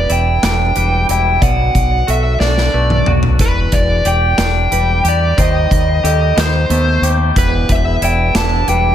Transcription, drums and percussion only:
0.10 closed hi-hat
0.43 snare, closed hi-hat
0.76 closed hi-hat
1.09 closed hi-hat
1.42 kick, closed hi-hat
1.75 kick, closed hi-hat
2.08 closed hi-hat
2.40 snare
2.57 snare
2.90 mid tom
3.06 mid tom
3.23 floor tom
3.39 kick, closed hi-hat
3.72 kick, closed hi-hat
4.05 closed hi-hat
4.38 snare, closed hi-hat
4.72 closed hi-hat
5.05 closed hi-hat
5.38 kick, closed hi-hat
5.71 kick, closed hi-hat
6.05 closed hi-hat
6.38 snare, closed hi-hat
6.70 closed hi-hat
7.03 closed hi-hat
7.36 kick, closed hi-hat
7.69 kick, closed hi-hat
8.02 closed hi-hat
8.35 snare, closed hi-hat
8.68 closed hi-hat

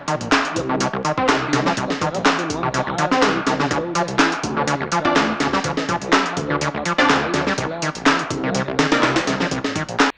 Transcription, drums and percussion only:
0.08 closed hi-hat
0.21 closed hi-hat
0.32 snare, clap, closed hi-hat
0.45 closed hi-hat
0.56 kick, closed hi-hat
0.80 closed hi-hat
1.05 closed hi-hat
1.18 kick
1.29 snare, clap, closed hi-hat
1.53 snare, closed hi-hat
1.66 snare
1.77 kick, closed hi-hat
1.90 snare
2.01 kick, closed hi-hat
2.15 closed hi-hat
2.26 snare, clap, closed hi-hat
2.39 closed hi-hat
2.50 kick, closed hi-hat
2.74 closed hi-hat
2.98 closed hi-hat
3.11 snare
3.22 snare, clap, closed hi-hat
3.47 snare, closed hi-hat
3.60 snare
3.71 kick, closed hi-hat
3.95 closed hi-hat
4.08 closed hi-hat
4.19 snare, clap, closed hi-hat
4.32 closed hi-hat
4.43 kick, closed hi-hat
4.68 closed hi-hat
4.92 closed hi-hat
5.05 kick
5.16 snare, clap, closed hi-hat
5.40 snare, closed hi-hat
5.53 snare
5.64 kick, closed hi-hat
5.77 snare
5.89 kick, closed hi-hat
6.02 closed hi-hat
6.13 snare, clap, closed hi-hat
6.26 closed hi-hat
6.37 kick, closed hi-hat
6.61 closed hi-hat
6.85 closed hi-hat
6.98 snare
7.10 snare, clap, closed hi-hat
7.34 snare, closed hi-hat
7.47 snare
7.58 kick, closed hi-hat
7.82 closed hi-hat
7.95 closed hi-hat
8.06 snare, clap, closed hi-hat
8.19 closed hi-hat
8.30 kick, closed hi-hat
8.55 closed hi-hat
8.79 snare, closed hi-hat
8.92 snare, closed hi-hat
9.03 snare, clap, closed hi-hat
9.16 snare, closed hi-hat
9.27 snare, closed hi-hat
9.40 snare
9.51 kick, closed hi-hat
9.64 snare
9.76 kick, closed hi-hat
9.89 closed hi-hat
10.00 snare, clap, closed hi-hat

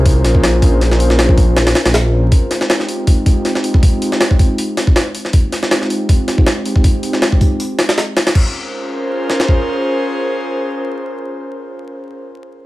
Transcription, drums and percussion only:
0.06 kick, open hi-hat
0.24 snare, open hi-hat
0.35 kick
0.43 snare, open hi-hat
0.62 kick, open hi-hat
0.81 snare, open hi-hat
0.91 snare
1.00 open hi-hat
1.10 snare
1.19 snare, open hi-hat
1.29 kick
1.38 kick, open hi-hat
1.57 snare, open hi-hat
1.67 snare, open hi-hat
1.75 snare, open hi-hat
1.86 snare, open hi-hat
1.94 snare, open hi-hat
2.32 kick, open hi-hat
2.51 snare, open hi-hat
2.61 snare
2.70 snare, open hi-hat
2.80 snare
2.88 open hi-hat
3.07 kick, open hi-hat
3.26 kick, open hi-hat
3.45 snare, open hi-hat
3.55 snare
3.64 open hi-hat
3.74 kick
3.83 kick, open hi-hat
4.02 open hi-hat
4.12 snare
4.21 snare, open hi-hat
4.31 kick
4.39 kick, open hi-hat
4.58 open hi-hat
4.77 snare, open hi-hat
4.87 kick
4.96 snare, open hi-hat
5.15 open hi-hat
5.25 snare
5.33 kick, open hi-hat
5.52 snare, open hi-hat
5.63 snare
5.71 snare, open hi-hat
5.82 snare
5.90 open hi-hat
6.09 kick, open hi-hat
6.28 snare, open hi-hat
6.38 kick
6.46 snare, open hi-hat
6.66 open hi-hat
6.76 kick
6.84 kick, open hi-hat
7.03 open hi-hat
7.13 snare
7.22 snare, open hi-hat
7.32 kick
7.41 kick, open hi-hat
7.60 open hi-hat
7.79 snare, open hi-hat
7.89 snare, open hi-hat
7.98 snare, open hi-hat
8.17 snare, open hi-hat
8.27 snare, open hi-hat
8.35 kick, crash
9.30 snare
9.40 snare
9.48 kick

